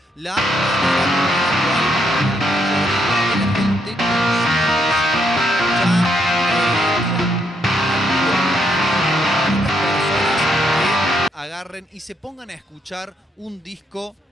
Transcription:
0.38 0.82 C2 medium
0.38 0.82 G2 loud
0.38 0.82 C3 loud
0.82 1.04 F2 medium
0.82 1.05 C3 medium
0.82 1.05 F3 loud
1.05 1.27 F#2 medium
1.05 1.27 C#3 medium
1.05 1.28 F#3 loud
1.27 1.50 F2 loud
1.27 1.50 C3 medium
1.27 1.50 F3 medium
1.51 1.73 C2 medium
1.51 1.73 G2 loud
1.51 1.73 C3 loud
1.73 1.95 D#2 loud
1.73 1.96 A#2 loud
1.73 1.96 D#3 loud
1.95 2.17 C2 medium
1.95 2.17 G2 loud
1.95 2.19 C3 medium
2.18 2.37 C2 medium
2.18 2.37 G2 medium
2.41 2.85 G2 medium
2.41 2.86 D3 medium
2.41 2.86 G3 loud
2.86 3.08 C2 medium
2.86 3.09 G2 loud
2.86 3.09 C3 loud
3.08 3.31 A#2 medium
3.08 3.32 F3 medium
3.08 3.32 A#3 loud
3.32 3.50 C2 medium
3.32 3.50 G2 medium
3.55 3.73 C2 medium
3.55 3.73 G2 medium
4.00 4.45 A#2 loud
4.00 4.45 F3 loud
4.00 4.45 A#3 loud
4.45 4.66 D#3 medium
4.45 4.67 A#3 loud
4.45 4.67 D#4 loud
4.67 4.90 D#3 medium
4.67 4.90 A#3 loud
4.67 4.91 D#4 medium
4.91 5.13 D#3 loud
4.91 5.14 A#3 medium
4.91 5.14 D#4 loud
5.14 5.36 A#2 loud
5.14 5.36 F3 loud
5.14 5.37 A#3 loud
5.37 5.59 C3 loud
5.37 5.59 G3 loud
5.37 5.60 C4 loud
5.59 5.81 A#2 medium
5.59 5.82 F3 loud
5.59 5.82 A#3 loud
5.83 6.01 A#2 medium
5.83 6.01 F3 medium
6.05 6.50 F3 loud
6.05 6.50 C4 loud
6.05 6.50 F4 loud
6.50 6.73 A#2 medium
6.50 6.73 F3 medium
6.50 6.73 A#3 loud
6.73 6.95 G#2 medium
6.73 6.96 D#3 medium
6.73 6.96 G#3 loud
6.96 7.14 A#2 medium
6.96 7.15 F3 medium
7.19 7.37 A#2 medium
7.19 7.37 F3 medium
7.64 8.09 C2 medium
7.64 8.10 G2 loud
7.64 8.09 C3 loud
8.09 8.32 F2 medium
8.09 8.32 C3 medium
8.09 8.32 F3 loud
8.32 8.54 F#2 medium
8.32 8.55 C#3 medium
8.32 8.55 F#3 loud
8.55 8.77 F2 medium
8.55 8.78 C3 medium
8.55 8.78 F3 medium
8.78 9.00 C2 medium
8.78 9.01 G2 loud
8.78 9.01 C3 medium
9.00 9.23 D#2 loud
9.00 9.23 A#2 loud
9.00 9.23 D#3 loud
9.24 9.46 C2 medium
9.24 9.46 G2 medium
9.24 9.46 C3 loud
9.47 9.65 C2 medium
9.47 9.65 G2 medium
9.69 10.14 G2 medium
9.69 10.14 D3 medium
9.69 10.14 G3 loud
10.15 10.37 C2 loud
10.15 10.38 G2 medium
10.15 10.38 C3 loud
10.37 10.82 D#2 medium
10.37 10.82 A#2 loud
10.37 10.83 D#3 loud
10.83 11.05 G2 loud
10.83 11.05 D3 medium
10.83 11.06 G3 loud
11.05 11.27 F2 medium
11.05 11.28 C3 loud
11.05 11.27 F3 loud

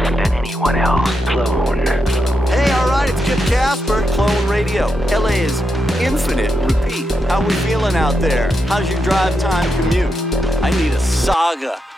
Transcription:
0.00 0.24 E1 loud
0.00 11.34 E3 medium
0.00 11.34 E4 medium
0.00 11.34 G4 medium
0.00 0.24 B4 medium
0.05 closed hi-hat medium
0.25 0.44 E1 loud
0.25 3.46 E5 medium
0.25 kick loud
0.25 closed hi-hat medium
0.45 closed hi-hat soft
0.49 closed hi-hat medium
0.52 closed hi-hat medium
0.65 0.74 E1 loud
0.65 closed hi-hat medium
0.76 0.94 E1 loud
0.85 closed hi-hat medium
0.96 1.55 B1 loud
1.06 snare loud
1.06 closed hi-hat medium
1.26 closed hi-hat medium
1.46 closed hi-hat medium
1.57 1.75 E1 loud
1.66 closed hi-hat medium
1.77 2.05 E1 loud
1.86 closed hi-hat medium
2.06 2.65 B1 loud
2.06 closed hi-hat medium
2.10 closed hi-hat medium
2.13 closed hi-hat medium
2.27 closed hi-hat medium
2.47 closed hi-hat medium
2.67 3.05 B1 loud
2.67 snare loud
2.67 closed hi-hat medium
2.87 closed hi-hat medium
3.07 3.46 F#1 loud
3.07 closed hi-hat medium
3.18 snare soft
3.27 snare medium
3.27 closed hi-hat medium
3.38 snare medium
3.38 closed hi-hat soft
3.47 3.66 E1 loud
3.47 6.68 B4 medium
3.47 kick loud
3.47 closed hi-hat medium
3.47 crash medium
3.67 closed hi-hat medium
3.71 closed hi-hat medium
3.74 closed hi-hat medium
3.87 3.97 E1 loud
3.87 closed hi-hat medium
3.98 4.17 E1 loud
4.08 closed hi-hat medium
4.18 4.77 B1 loud
4.28 snare loud
4.28 closed hi-hat medium
4.48 closed hi-hat medium
4.68 closed hi-hat medium
4.79 4.97 E1 loud
4.88 closed hi-hat medium
4.99 5.27 E1 loud
5.08 closed hi-hat medium
5.28 5.87 B1 loud
5.28 closed hi-hat medium
5.32 closed hi-hat medium
5.35 closed hi-hat medium
5.49 closed hi-hat medium
5.69 closed hi-hat medium
5.89 6.07 E2 loud
5.89 snare loud
5.89 closed hi-hat medium
6.09 6.28 E1 loud
6.09 closed hi-hat medium
6.29 6.68 E1 loud
6.29 closed hi-hat medium
6.49 closed hi-hat medium
6.69 6.88 E1 loud
6.69 9.90 D#5 medium
6.69 kick loud
6.69 closed hi-hat medium
6.89 closed hi-hat medium
6.93 closed hi-hat medium
6.96 closed hi-hat medium
7.10 7.19 E1 loud
7.10 closed hi-hat medium
7.20 7.39 E1 loud
7.30 closed hi-hat medium
7.40 7.99 B1 loud
7.50 snare loud
7.50 closed hi-hat medium
7.70 closed hi-hat medium
7.90 closed hi-hat medium
8.01 8.19 E1 loud
8.10 closed hi-hat medium
8.21 8.49 E1 loud
8.30 closed hi-hat medium
8.51 9.10 B1 loud
8.51 kick medium
8.51 closed hi-hat soft
8.54 closed hi-hat medium
8.57 closed hi-hat medium
8.71 closed hi-hat medium
8.91 closed hi-hat medium
9.11 9.50 B1 loud
9.11 snare loud
9.11 closed hi-hat medium
9.31 closed hi-hat medium
9.51 9.90 E1 loud
9.51 closed hi-hat medium
9.62 snare soft
9.62 zap medium
9.71 closed hi-hat medium
9.82 closed hi-hat soft
9.92 10.10 E1 loud
9.92 11.34 B4 medium
9.92 kick loud
9.92 closed hi-hat medium
10.12 closed hi-hat soft
10.15 closed hi-hat medium
10.18 closed hi-hat medium
10.32 10.41 E1 loud
10.32 closed hi-hat medium
10.42 10.61 E1 loud
10.52 closed hi-hat medium
10.63 11.21 B1 loud
10.72 snare loud
10.72 closed hi-hat medium
10.92 closed hi-hat medium
11.12 closed hi-hat medium
11.23 11.34 E1 loud

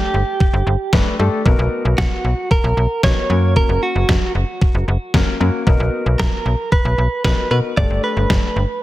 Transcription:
0.00 0.16 A3 medium
0.00 0.16 D4 medium
0.00 0.16 G4 medium
0.00 1.15 G4 medium
0.00 0.16 A4 medium
0.14 0.24 G1 loud
0.40 kick loud
0.53 0.63 G1 loud
0.67 0.76 G1 loud
0.93 1.03 G1 loud
0.93 1.13 A3 medium
0.93 1.13 D4 medium
0.93 1.13 G4 medium
0.93 1.13 B4 medium
0.93 kick loud
0.93 snare loud
1.19 1.29 G2 loud
1.19 1.39 A3 medium
1.19 1.39 D4 medium
1.19 1.39 G4 medium
1.19 1.39 A4 loud
1.46 1.55 B1 loud
1.46 2.26 B3 medium
1.46 2.26 D#4 medium
1.46 2.26 F#4 medium
1.46 2.26 A#4 loud
1.46 kick loud
1.59 1.68 B1 loud
1.85 1.95 B1 loud
1.98 2.08 B1 loud
1.98 2.51 F#4 medium
1.98 kick loud
1.98 snare loud
2.24 2.34 B1 medium
2.51 3.04 A#4 medium
2.51 kick loud
2.64 2.74 B1 loud
2.77 2.87 B1 loud
3.03 3.13 B1 loud
3.03 3.24 B3 medium
3.03 3.24 D#4 medium
3.03 3.24 F#4 medium
3.03 3.24 A#4 medium
3.03 3.56 C#5 loud
3.03 kick loud
3.03 snare loud
3.30 3.59 F#2 loud
3.30 4.14 A#3 medium
3.30 4.14 C#4 medium
3.30 4.14 F#4 medium
3.30 4.14 A#4 medium
3.56 3.81 A#4 loud
3.56 kick loud
3.69 3.79 F#1 loud
3.83 4.32 F#4 medium
3.95 4.05 F#1 medium
4.09 4.19 F#1 medium
4.09 kick loud
4.09 snare loud
4.35 4.45 F#1 medium
4.62 kick loud
4.75 4.84 F#1 medium
4.88 4.97 F#1 loud
5.14 5.24 F#1 loud
5.14 5.34 A#3 medium
5.14 5.34 C#4 medium
5.14 5.34 F#4 medium
5.14 5.34 A#4 medium
5.14 kick loud
5.14 snare loud
5.40 5.50 F#2 loud
5.40 5.60 A#3 medium
5.40 5.60 C#4 medium
5.40 5.60 F#4 medium
5.40 5.60 A#4 medium
5.67 5.76 B1 loud
5.67 6.47 B3 medium
5.67 6.47 D#4 medium
5.67 6.47 F#4 medium
5.67 6.47 A#4 medium
5.67 kick loud
5.80 5.90 B1 loud
6.06 6.16 B1 loud
6.20 6.29 B1 loud
6.20 6.72 A#4 medium
6.20 kick loud
6.20 snare loud
6.46 6.55 B1 loud
6.72 7.24 B4 medium
6.72 kick loud
6.85 6.95 B1 loud
6.98 7.08 B1 loud
7.25 7.34 B1 loud
7.25 7.45 B3 medium
7.25 7.45 D#4 medium
7.25 7.45 F#4 medium
7.25 7.45 A#4 medium
7.25 7.50 B4 medium
7.25 kick loud
7.25 snare loud
7.51 7.60 B2 medium
7.51 7.71 B3 medium
7.51 7.71 D#4 medium
7.51 7.71 F#4 medium
7.51 7.71 A#4 medium
7.51 7.58 B4 medium
7.77 7.87 G1 loud
7.77 8.57 A3 medium
7.77 8.58 D4 medium
7.77 8.58 G4 medium
7.77 8.57 A4 medium
7.77 8.03 D5 loud
7.77 kick loud
7.90 8.00 G1 medium
8.04 8.82 B4 loud
8.17 8.26 G1 loud
8.30 8.40 G1 loud
8.30 kick loud
8.30 snare loud
8.56 8.66 G1 loud

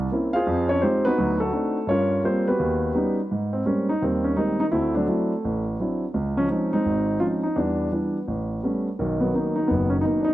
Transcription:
0.11 0.35 A#3 soft
0.11 0.35 C4 soft
0.11 0.36 C#4 soft
0.11 0.36 E4 medium
0.33 0.67 F4 medium
0.33 0.67 G#4 medium
0.33 0.68 C5 medium
0.33 0.66 F5 medium
0.47 0.77 F2 medium
0.47 0.77 F3 medium
0.69 0.82 C#4 medium
0.69 0.81 C#5 medium
0.82 1.06 G#3 medium
0.82 1.04 C4 medium
0.82 1.05 D#4 medium
0.82 1.06 F4 soft
0.82 1.06 G4 medium
0.82 1.05 C5 medium
1.05 1.39 B3 medium
1.05 1.39 D#4 medium
1.05 1.39 F#4 medium
1.05 1.38 B4 loud
1.18 1.48 D2 medium
1.18 1.48 F#3 medium
1.40 1.86 A3 medium
1.40 1.52 F#4 medium
1.40 1.90 A4 medium
1.53 1.77 C4 medium
1.53 1.77 D4 soft
1.53 1.77 D#4 soft
1.53 1.77 F#4 medium
1.87 2.18 G2 medium
1.87 2.22 C#4 medium
1.87 2.22 F4 medium
1.87 2.23 A#4 medium
1.87 2.22 C#5 medium
2.24 2.48 G3 medium
2.24 2.48 A#3 soft
2.24 2.46 C4 medium
2.24 2.48 F4 medium
2.24 2.46 C5 medium
2.48 2.93 B3 medium
2.48 3.14 F#4 medium
2.48 3.14 G4 medium
2.48 3.14 B4 medium
2.59 2.90 D#2 medium
2.95 3.19 G3 medium
2.95 3.19 B3 soft
2.95 3.19 C#4 soft
2.95 3.19 D#4 medium
3.31 3.61 G#2 medium
3.53 3.65 C4 medium
3.66 3.90 G3 soft
3.66 3.90 G#3 soft
3.66 3.90 A#3 soft
3.66 3.90 C4 medium
3.66 3.89 C#4 medium
3.89 4.02 D#4 medium
4.02 4.32 D#2 medium
4.02 4.69 D#3 medium
4.02 4.35 G3 soft
4.02 4.25 C4 medium
4.24 4.36 C#4 medium
4.37 4.61 G3 soft
4.37 4.61 G#3 soft
4.37 4.61 A#3 soft
4.37 4.61 C4 medium
4.37 4.59 D#4 medium
4.60 4.65 D#4 medium
4.72 5.03 D2 medium
4.72 4.95 A3 medium
4.72 5.07 C4 medium
4.72 4.93 E4 medium
4.95 5.06 F#3 medium
4.95 5.63 A3 medium
4.95 5.07 D4 medium
5.07 5.32 F#3 medium
5.07 5.32 C4 soft
5.07 5.32 D4 soft
5.07 5.32 E4 medium
5.45 5.75 A1 medium
5.80 6.03 F#3 soft
5.80 6.04 C4 soft
5.80 6.04 D4 soft
5.80 6.04 E4 medium
6.14 6.45 C#2 medium
6.37 6.48 F3 medium
6.37 6.72 G#3 medium
6.37 6.48 C#4 medium
6.49 6.73 F3 medium
6.49 6.73 C4 soft
6.49 6.74 C#4 soft
6.49 6.71 D#4 medium
6.73 7.40 G#3 medium
6.73 7.19 C4 medium
6.73 7.18 D#4 medium
6.85 7.16 G#1 medium
7.20 7.45 F3 soft
7.20 7.45 C4 soft
7.20 7.45 C#4 soft
7.20 7.42 D#4 soft
7.20 7.25 F4 medium
7.43 7.57 D#4 medium
7.56 7.87 E2 medium
7.56 7.91 G3 medium
7.56 8.24 B3 soft
7.56 7.91 D4 medium
7.92 8.16 E3 soft
7.92 8.16 G3 soft
7.92 8.16 D4 medium
8.28 8.58 A1 medium
8.63 8.87 G3 soft
8.63 8.87 A3 soft
8.63 8.87 B3 soft
8.63 8.87 C#4 medium
8.99 9.30 B1 medium
8.99 9.21 D#3 medium
9.20 9.69 D#3 medium
9.20 9.69 F#3 medium
9.20 9.34 B3 medium
9.34 9.58 A#3 medium
9.34 9.58 B3 soft
9.34 9.54 D#4 medium
9.56 9.69 D#4 medium
9.68 10.01 F#1 medium
9.68 10.33 D#3 medium
9.68 10.33 F#3 medium
9.68 9.90 B3 medium
9.90 9.95 C#4 medium
10.01 10.04 D#4 medium
10.05 10.29 A#3 soft
10.05 10.29 B3 soft
10.05 10.23 D#4 soft
10.20 10.27 D4 medium
10.25 10.30 D#4 medium

